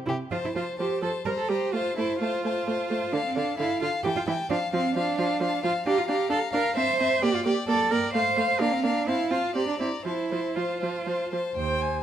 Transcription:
0.06 C3 E4 G4
0.31 F3 F4 C5 A5
0.45 E4
0.55 F3 F4 C5 A5
0.78 F3 G4 C5 A5
1.02 F3 A4 C5 A5
1.25 G3 A#4 C5 A#5
1.38 A4
1.49 G3 G4 C5 A#5
1.73 A3 F4 C5 A5
1.97 A3 E4 C5 A5
2.20 A3 F4 C5 A5
2.44 A3 C5 A5
2.67 A3 C5 A5
2.90 A3 C5 A5
3.13 D3 D4 F5 A5
3.25 C4
3.36 D3 D4 F5 A5
3.58 D3 E4 F5 A5
3.81 D3 F4 F5 A5
4.03 E3 G4 G5 A5
4.16 F4
4.27 E3 E4 G5 A5
4.50 F3 D4 F5 A5
4.73 F3 C4 F5 A5
4.96 F3 D4 F5 A5
5.18 F3 F5 A5
5.40 F3 F5 A5
5.64 F3 F4 F5 A5
5.86 D4 G4 F5 A#5
5.98 F4
6.08 D4 G4 F5 A#5
6.30 D4 A4 F5 A#5
6.53 D4 A#4 F5 A#5
6.76 C4 C5 E5 A5
7.00 C4 E5 A5
7.22 A#3 G4 D5 G5
7.35 F4
7.44 A#3 G4 D5 G5
7.68 A#3 A4 D5 G5
7.91 A#3 A#4 D5 G5
8.13 A3 C5 F5
8.36 A3 F5
8.60 A#3 D4 F5 A#5
8.73 C4
8.83 A#3 D4 F5 A#5
9.06 C4 E4 F5 A5
9.30 C4 F4 F5 A5
9.55 C4 G4 D5 A#5
9.68 D4
9.79 C4 E4 D5 A#5
10.04 F3 E4 C5 A5
10.31 F3 C5 A5
10.55 F3 F4 C5 A5
10.80 F3 C5 A5
11.06 F3 C5 A5
11.32 F3 C5 A5
11.55 D#2 C5 G5
11.81 G#5

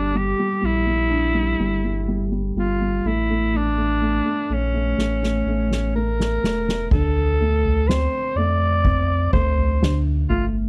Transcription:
Already playing: G1 G3 D4
0.15 G3 G4
0.39 G3
0.62 A#1 G3 E4
0.87 G3
1.10 D4
1.34 G3
1.59 G1 G3
1.84 G3
2.08 G3
2.32 G3
2.56 G1 G3 F4
2.81 G3
3.04 A1 A3 E4
3.30 A3
3.54 A3 D4
3.78 A3
4.02 A3
4.26 A3
4.50 A#1 A3 C#4
4.74 A3
4.98 A1 A3, snare
5.23 A3, snare
5.46 A1 A3
5.71 A3, snare
5.96 A3 A#4
6.20 A3, snare
6.43 E1 A3, snare
6.69 A3, snare
6.91 D2 D3 A4, kick, floor tom, crash
7.41 A3
7.64 floor tom
7.88 C4 C5, snare
8.35 F2 A3 D5
8.85 C4, kick, floor tom
9.33 D2 A3 C5, kick
9.58 floor tom
9.82 D3, snare
10.29 G1 A3 F4, floor tom

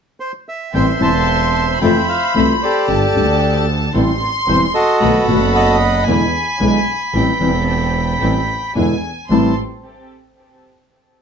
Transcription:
0.20 C5
0.49 E5
0.73 A1 E3 G3 C4 E4 G4 A4 C5 E5 G5 C6
0.99 E1 E3 G3 C4 E4 G4 A4 E5 A5
1.04 C5
1.54 A5
1.80 F2 C3 E3 A3 C4 E4 F4 A4 E5 G5 B5
1.84 C5
2.09 F5
2.34 C2 C3 E3 A3 C4 E4 F4 A4 E5
2.63 G4 A4 D5
2.88 G1 D3 G3 D4 G4 A4 A5
3.14 D2 D3 G3 D4 G4 A4
3.93 A1 E3 G3 C4 E4 G4 A4 C6
4.46 E1 E3 G3 C4 E4 G4 A4 C5
4.74 F#4 A4 D#5
5.00 B1 B2 D#3 A3 B3 D#4 F#4 A4 B5
5.27 F#1 B2 D#3 A3 B3 D#4 F#4 A4 F#5
5.55 D#5 F#5 B5
6.06 E2 B2 D3 G#3 B3 D4 E4 G#4 G#5
6.60 B1 B2 D3 G#3 B3 D4 E4 G#4
7.13 A1 E3 G3 C4 E4 G4 A4 G5
7.40 E1 E3 G3 C4 E4 G4 A4
7.67 G5
8.20 A1 E3 G3 C4 E4 G4 A4
8.75 E2 B2 D3 G#3 B3 D4 E4 G#4 G#5
9.28 A1 A2 E3 G3 C4 E4 G4 A4 A5 C6

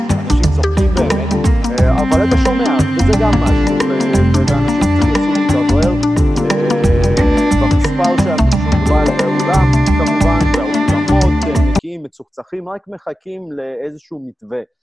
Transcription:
Already playing: D3 G3 A#3 C4 F4 A4
0.09 G3, low conga, shaker
0.30 A#1 D4, closed hi-hat, shaker
0.43 D#2 D3, closed hi-hat, shaker
0.63 G4, closed hi-hat
0.77 G3, kick, cross-stick, shaker
0.97 D3 G3 A#3 C4 F4 A4, closed hi-hat, shaker
1.10 G3, cross-stick, closed hi-hat, shaker
1.30 D3 G3 C4 F4 A4, closed hi-hat, shaker
1.44 A#1 A#3 C4, kick, shaker
1.64 A#3, closed hi-hat, shaker
1.78 A#1 G3 C4, kick, closed hi-hat, shaker
1.98 G3, shaker
2.12 F2 C4, shaker
2.31 A#3, kick, closed hi-hat, low conga, shaker
2.45 G3, cross-stick, closed hi-hat, shaker
2.66 D4, closed hi-hat
2.79 D3, low conga, shaker
2.99 F1 A#3, closed hi-hat, shaker
3.13 A#1 G3 D4, closed hi-hat, shaker
3.33 A#3, closed hi-hat, low conga
3.46 D3 G3 C4 F4 A4, kick, shaker
3.65 D3 G3 C4 F4, cross-stick, closed hi-hat, shaker
3.69 A4
3.80 C4, cross-stick, closed hi-hat, shaker
4.00 A#3, closed hi-hat, shaker
4.13 F1 G3, shaker
4.34 D4, closed hi-hat, shaker
4.47 A#1 D3 D4, closed hi-hat, shaker
4.68 A#3, shaker
4.81 F2 G3, shaker
5.01 A#3, kick, closed hi-hat, low conga, shaker
5.15 G3, cross-stick, closed hi-hat, shaker
5.35 G3, closed hi-hat
5.49 C4, low conga, shaker
5.69 F1 A#3, closed hi-hat, shaker
5.82 A#1 G3, closed hi-hat, shaker
6.03 D4, closed hi-hat
6.15 D3 G3 C4 F4 A4, kick, cross-stick, shaker
6.34 D3 G3 A#3 C4 F4, closed hi-hat, shaker
6.39 A4
6.50 G3, cross-stick, closed hi-hat, shaker
6.70 A#3, closed hi-hat, shaker
6.83 F1 G3, kick, shaker
7.04 G3, closed hi-hat, shaker
7.16 D2 C4 D4, kick, closed hi-hat, shaker
7.37 A3, shaker
7.51 A1 G3, shaker
7.71 D4, kick, closed hi-hat, low conga, shaker
7.80 D4
7.84 D3 C4, cross-stick, closed hi-hat, shaker
8.04 A3, closed hi-hat
8.18 G3, low conga, shaker
8.38 C2 A3, closed hi-hat, shaker
8.52 D2 G3 D4, closed hi-hat, shaker
8.72 G3, closed hi-hat, low conga
8.85 D3 G3 C4 F4 A4, kick, shaker
9.04 D3 G3 A3 C4 F4, cross-stick, closed hi-hat, shaker
9.08 C5
9.19 G3, cross-stick, closed hi-hat, shaker
9.39 D4, closed hi-hat, shaker
9.53 C2 D3, shaker
9.73 A3, closed hi-hat, shaker
9.86 D2 G3, closed hi-hat, shaker
10.06 A3, closed hi-hat, shaker
10.20 A1 G3, shaker
10.41 G3, kick, closed hi-hat, low conga, shaker
10.54 C4, cross-stick, closed hi-hat, shaker
10.74 A3, closed hi-hat, shaker
10.88 G3, low conga, shaker
11.08 C2 D4, closed hi-hat, shaker
11.21 D2 D3, closed hi-hat, shaker
11.42 A3, closed hi-hat
11.55 A3, kick, cross-stick, shaker
11.75 A1 D3 G3 C4, closed hi-hat

